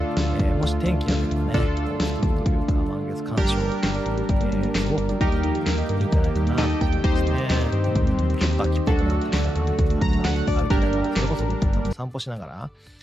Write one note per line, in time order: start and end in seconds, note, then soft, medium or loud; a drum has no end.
0.00 3.34 D3 medium
0.00 3.34 A3 medium
0.00 1.51 D4 medium
0.00 1.51 F4 medium
0.00 3.34 F4 medium
0.00 1.51 A4 medium
0.17 0.33 D2 medium
0.17 snare loud
0.17 closed hi-hat medium
0.39 0.56 D#2 medium
0.39 kick loud
0.39 closed hi-hat medium
0.63 0.79 D2 loud
0.63 closed hi-hat medium
0.86 1.02 D2 loud
0.86 closed hi-hat medium
1.08 1.24 D2 loud
1.08 snare loud
1.08 closed hi-hat medium
1.31 1.47 D2 medium
1.31 closed hi-hat medium
1.54 1.86 D2 loud
1.54 3.34 D4 medium
1.54 3.34 F4 medium
1.54 3.34 A4 medium
1.54 kick loud
1.54 closed hi-hat medium
1.77 closed hi-hat medium
2.00 2.16 D2 loud
2.00 snare loud
2.00 closed hi-hat medium
2.23 2.39 D#2 medium
2.23 kick medium
2.23 closed hi-hat medium
2.46 2.62 D2 loud
2.46 kick loud
2.46 closed hi-hat medium
2.68 2.85 D2 loud
2.68 kick loud
2.68 closed hi-hat medium
3.37 3.70 G1 loud
3.37 3.48 G3 medium
3.37 5.19 G3 medium
3.37 5.19 D4 medium
3.37 5.17 D4 medium
3.37 5.17 G4 medium
3.37 5.19 A#4 medium
3.37 5.17 A#4 medium
3.37 kick loud
3.37 closed hi-hat medium
3.37 crash loud
3.49 3.60 A#3 medium
3.49 closed hi-hat medium
3.60 3.71 D4 medium
3.60 closed hi-hat medium
3.72 3.83 G4 medium
3.72 closed hi-hat medium
3.83 3.99 G1 loud
3.83 3.94 A#4 medium
3.83 snare loud
3.83 clap medium
3.83 closed hi-hat medium
3.95 4.06 D5 medium
3.95 closed hi-hat medium
4.06 4.22 A1 medium
4.06 4.17 A#4 medium
4.06 closed hi-hat medium
4.17 4.28 G4 medium
4.17 closed hi-hat medium
4.29 4.45 G1 loud
4.29 kick loud
4.29 closed hi-hat medium
4.40 4.51 A#3 medium
4.40 closed hi-hat medium
4.52 4.68 G1 loud
4.52 4.63 G3 medium
4.52 closed hi-hat medium
4.63 4.74 A#3 medium
4.63 closed hi-hat soft
4.75 4.91 G1 loud
4.75 4.86 D4 medium
4.75 snare loud
4.75 clap loud
4.75 closed hi-hat medium
4.86 4.97 G4 medium
4.86 closed hi-hat medium
4.98 5.14 G1 loud
4.98 5.09 A#4 medium
4.98 closed hi-hat medium
5.09 5.20 D5 medium
5.09 closed hi-hat medium
5.21 5.53 D#2 loud
5.21 8.83 D#3 medium
5.21 5.31 G3 medium
5.21 7.02 A#3 medium
5.21 6.55 D#4 medium
5.21 8.83 G4 medium
5.21 6.55 G4 medium
5.21 6.55 A#4 medium
5.21 kick loud
5.21 closed hi-hat medium
5.32 5.43 A#3 medium
5.32 closed hi-hat medium
5.43 5.54 D#4 medium
5.43 closed hi-hat medium
5.55 5.66 G4 medium
5.55 closed hi-hat medium
5.66 5.83 D#2 medium
5.66 5.77 A#4 medium
5.66 snare loud
5.66 clap loud
5.66 closed hi-hat medium
5.78 5.89 D#5 medium
5.78 closed hi-hat medium
5.89 6.05 G2 medium
5.89 6.00 A#4 medium
5.89 closed hi-hat medium
6.01 6.12 G4 medium
6.01 closed hi-hat medium
6.12 6.28 D#2 loud
6.12 kick loud
6.12 closed hi-hat medium
6.24 6.35 A#3 medium
6.24 closed hi-hat medium
6.35 6.51 D#2 loud
6.35 6.46 G3 medium
6.35 closed hi-hat medium
6.47 6.57 A#3 medium
6.47 closed hi-hat soft
6.58 6.74 D#2 loud
6.58 6.69 D#4 medium
6.58 7.03 D#4 medium
6.58 7.03 G4 medium
6.58 7.04 A4 medium
6.58 6.79 D#5 medium
6.58 snare loud
6.58 clap loud
6.58 closed hi-hat medium
6.69 6.80 G4 medium
6.69 closed hi-hat medium
6.81 6.97 D#2 loud
6.81 6.92 A#4 medium
6.81 7.02 G5 medium
6.81 kick medium
6.81 closed hi-hat medium
6.92 7.03 D#5 medium
6.92 closed hi-hat medium
7.04 7.36 D#2 loud
7.04 7.15 G3 medium
7.04 8.85 C4 medium
7.04 8.83 D#4 medium
7.04 8.83 G4 medium
7.04 8.83 C5 medium
7.04 kick loud
7.04 closed hi-hat medium
7.15 7.26 C4 medium
7.15 closed hi-hat medium
7.27 7.38 D#4 medium
7.27 closed hi-hat medium
7.38 7.49 G4 medium
7.38 closed hi-hat medium
7.50 7.66 D#2 loud
7.50 7.61 C5 medium
7.50 snare loud
7.50 clap medium
7.50 closed hi-hat medium
7.61 7.72 D#5 medium
7.61 closed hi-hat medium
7.72 7.89 G2 medium
7.72 7.84 C5 medium
7.72 closed hi-hat medium
7.84 7.95 G4 medium
7.84 closed hi-hat medium
7.96 8.12 D#2 loud
7.96 kick loud
7.96 closed hi-hat medium
8.07 8.18 C4 medium
8.07 closed hi-hat medium
8.19 8.35 D#2 loud
8.19 8.29 G3 medium
8.19 closed hi-hat medium
8.30 8.41 C4 medium
8.30 closed hi-hat soft
8.41 8.57 D#2 loud
8.41 8.52 D#4 medium
8.41 snare loud
8.41 clap loud
8.41 closed hi-hat medium
8.53 8.64 G4 medium
8.53 closed hi-hat medium
8.64 8.80 D#2 medium
8.64 8.75 C5 medium
8.64 closed hi-hat medium
8.76 8.87 D#5 medium
8.76 closed hi-hat medium
8.87 9.19 D2 loud
8.87 10.69 D3 medium
8.87 8.98 F#3 medium
8.87 10.69 A3 medium
8.87 10.67 D4 medium
8.87 10.69 F#4 medium
8.87 10.67 F#4 medium
8.87 10.67 A4 medium
8.87 kick loud
8.87 closed hi-hat medium
8.99 9.10 A3 medium
8.99 closed hi-hat medium
9.10 9.21 D4 medium
9.10 closed hi-hat medium
9.22 9.32 F#4 medium
9.22 closed hi-hat medium
9.33 9.49 D2 loud
9.33 9.44 A4 medium
9.33 snare loud
9.33 clap medium
9.33 closed hi-hat medium
9.44 9.55 D5 medium
9.44 closed hi-hat medium
9.56 9.72 D#2 medium
9.56 9.67 A4 medium
9.56 closed hi-hat medium
9.67 9.78 F#4 medium
9.67 closed hi-hat medium
9.79 9.95 D2 loud
9.79 kick loud
9.79 closed hi-hat medium
9.90 10.01 A3 medium
9.90 closed hi-hat medium
10.01 10.18 D2 loud
10.01 10.12 F#3 medium
10.01 10.23 A#5 medium
10.01 kick loud
10.01 closed hi-hat medium
10.13 10.24 A3 medium
10.13 closed hi-hat soft
10.24 10.41 D2 loud
10.24 10.35 D4 medium
10.24 10.46 F#5 medium
10.24 snare loud
10.24 clap loud
10.24 closed hi-hat medium
10.36 10.47 F#4 medium
10.36 closed hi-hat medium
10.47 10.64 D2 loud
10.47 10.58 A4 medium
10.47 10.69 D5 medium
10.47 kick medium
10.47 open hi-hat medium
10.59 10.70 D5 medium
10.59 closed hi-hat medium
10.70 11.02 G1 loud
10.70 10.81 G3 medium
10.70 11.93 G3 medium
10.70 11.93 D4 medium
10.70 11.93 G4 medium
10.70 11.93 A#4 medium
10.70 kick loud
10.70 closed hi-hat medium
10.82 10.93 A#3 medium
10.82 closed hi-hat medium
10.93 11.04 D4 medium
10.93 closed hi-hat medium
11.04 11.16 G4 medium
11.04 closed hi-hat medium
11.16 11.32 G1 loud
11.16 11.27 A#4 medium
11.16 snare loud
11.16 clap loud
11.16 closed hi-hat medium
11.27 11.39 D5 medium
11.27 closed hi-hat medium
11.39 11.55 A1 medium
11.39 11.50 A#4 medium
11.39 closed hi-hat medium
11.50 11.61 G4 medium
11.50 closed hi-hat medium
11.62 11.78 G1 loud
11.62 kick loud
11.62 closed hi-hat medium
11.73 11.84 A#3 medium
11.73 closed hi-hat medium
11.85 11.93 G1 loud
11.85 11.93 G3 medium
11.85 closed hi-hat medium